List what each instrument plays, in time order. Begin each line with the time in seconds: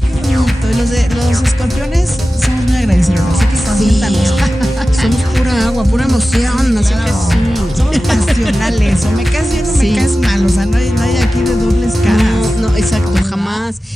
0.00 analog synth pad C4, kick
0.13 acid bass D2, closed hi-hat, mid tom
0.24 sub bass D2, acid bass G2, open hi-hat, tambourine
0.38 acid bass D2, tambourine
0.48 kick, clap, closed hi-hat, tambourine
0.62 sub bass A1, acid bass G2, closed hi-hat
0.73 acid bass C3, open hi-hat, tambourine
0.87 tambourine
0.97 sub bass D2, acid bass D3, kick, closed hi-hat, tambourine
1.11 acid bass G2, clap, closed hi-hat, mid tom
1.21 acid bass F2, open hi-hat, mid tom, tambourine
1.35 acid bass C2, sub bass D2, closed hi-hat, tambourine
1.46 kick, clap, closed hi-hat, tambourine
1.60 acid bass G2, closed hi-hat
1.70 sub bass D1, acid bass D2, open hi-hat, tambourine
1.84 closed hi-hat, tambourine
1.95 kick, closed hi-hat, tambourine
2.08 acid bass G2, closed hi-hat, mid tom
2.19 sub bass D2, acid bass F2, open hi-hat, tambourine
2.33 tambourine
2.43 kick, clap, closed hi-hat, tambourine
2.57 acid bass D1, sub bass A1, closed hi-hat
2.68 acid bass D2, kick, open hi-hat, tambourine
2.82 closed hi-hat, tambourine
2.92 acid bass D2, sub bass D2, kick, closed hi-hat, tambourine
3.06 acid bass G2, closed hi-hat
3.17 open hi-hat, mid tom, tambourine
3.30 sub bass D2, acid bass F2, closed hi-hat, tambourine
3.41 acid bass A2, kick, clap, closed hi-hat, tambourine
3.55 acid bass D1, closed hi-hat, mid tom
3.65 sub bass D1, acid bass F2, open hi-hat, tambourine
3.79 closed hi-hat, mid tom, tambourine
3.90 acid bass D2, kick, closed hi-hat, tambourine
4.04 acid bass D2, closed hi-hat, mid tom
4.14 sub bass D2, acid bass G2, open hi-hat, tambourine
4.28 acid bass D2, tambourine
4.38 kick, clap, closed hi-hat, tambourine
4.52 sub bass A1, acid bass G2, closed hi-hat
4.63 acid bass C3, open hi-hat, tambourine
4.77 closed hi-hat, tambourine
4.87 sub bass D2, acid bass D3, kick, closed hi-hat, tambourine
5.01 acid bass G2, clap, closed hi-hat, mid tom
5.12 acid bass F2, open hi-hat, mid tom, tambourine
5.26 acid bass C2, sub bass D2, closed hi-hat, tambourine
5.36 kick, clap, closed hi-hat, tambourine
5.50 acid bass G2, closed hi-hat
5.60 sub bass D1, acid bass D2, open hi-hat, tambourine
5.74 closed hi-hat, tambourine
5.85 kick, closed hi-hat, tambourine
5.99 acid bass G2, closed hi-hat, mid tom
6.09 sub bass D2, acid bass F2, open hi-hat, tambourine
6.23 tambourine
6.34 kick, clap, closed hi-hat, tambourine
6.47 acid bass D1, sub bass A1, closed hi-hat
6.58 acid bass D2, kick, open hi-hat, tambourine
6.72 closed hi-hat, tambourine
6.82 acid bass D2, sub bass D2, kick, closed hi-hat, tambourine
6.96 acid bass G2, closed hi-hat
7.07 open hi-hat, mid tom, tambourine
7.21 sub bass D2, acid bass F2, closed hi-hat, tambourine
7.31 acid bass A2, kick, clap, closed hi-hat, tambourine
7.45 acid bass D1, closed hi-hat, mid tom
7.55 sub bass D1, acid bass F2, open hi-hat, tambourine
7.69 closed hi-hat, mid tom, tambourine
7.80 acid bass D2, analog synth pad F3 F4, kick, closed hi-hat, ride, tambourine
7.94 acid bass D2, closed hi-hat, mid tom
8.04 sub bass D2, acid bass G2, open hi-hat, tambourine
8.18 acid bass D2, tambourine
8.29 kick, clap, closed hi-hat, ride, tambourine
8.43 sub bass A1, acid bass G2, closed hi-hat
8.53 acid bass C3, open hi-hat, tambourine
8.67 closed hi-hat, tambourine
8.78 sub bass D2, acid bass D3, kick, closed hi-hat, ride, tambourine
8.91 acid bass G2, clap, closed hi-hat, mid tom
9.02 acid bass F2, open hi-hat, mid tom, tambourine
9.16 acid bass C2, sub bass D2, closed hi-hat, tambourine
9.26 kick, clap, closed hi-hat, ride, tambourine
9.40 acid bass G2, closed hi-hat
9.51 sub bass D1, acid bass D2, open hi-hat, tambourine
9.65 closed hi-hat, tambourine
9.75 kick, closed hi-hat, ride, tambourine
9.89 acid bass G2, closed hi-hat, mid tom
10.00 sub bass D2, acid bass F2, open hi-hat, tambourine
10.13 tambourine
10.24 kick, clap, closed hi-hat, ride, tambourine
10.38 acid bass D1, sub bass A1, closed hi-hat
10.48 acid bass D2, kick, open hi-hat, tambourine
10.62 closed hi-hat, tambourine
10.73 acid bass D2, sub bass D2, kick, closed hi-hat, ride, tambourine
10.87 acid bass G2, closed hi-hat
10.97 open hi-hat, mid tom, tambourine
11.11 sub bass D2, acid bass F2, closed hi-hat, tambourine
11.22 acid bass A2, kick, clap, closed hi-hat, ride, tambourine
11.35 acid bass D1, closed hi-hat, mid tom
11.46 sub bass D1, acid bass F2, open hi-hat, tambourine
11.60 closed hi-hat, mid tom, tambourine
11.70 acid bass D2, kick, closed hi-hat, ride, tambourine
11.84 acid bass D2, closed hi-hat, mid tom
11.95 sub bass D2, acid bass G2, open hi-hat, tambourine
12.08 acid bass D2, tambourine
12.19 kick, clap, closed hi-hat, ride, tambourine
12.33 sub bass A1, acid bass G2, closed hi-hat
12.43 acid bass C3, open hi-hat, tambourine
12.57 closed hi-hat, tambourine
12.68 sub bass D2, acid bass D3, kick, closed hi-hat, ride, tambourine
12.82 acid bass G2, clap, closed hi-hat, mid tom
12.92 acid bass F2, open hi-hat, mid tom, tambourine
13.06 acid bass C2, sub bass D2, closed hi-hat, tambourine
13.17 kick, clap, closed hi-hat, ride, tambourine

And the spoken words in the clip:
Qué bonito. Y los de los escorpiones somos muy agradecidos, así que consiéntanos. Sí. Somos pura agua, pura emoción, así que sí. Somos pasionales. O me caes bien o me Sí. caes mal. O sea, no hay, no hay aquí de dobles caras. No, no, exacto, jamás.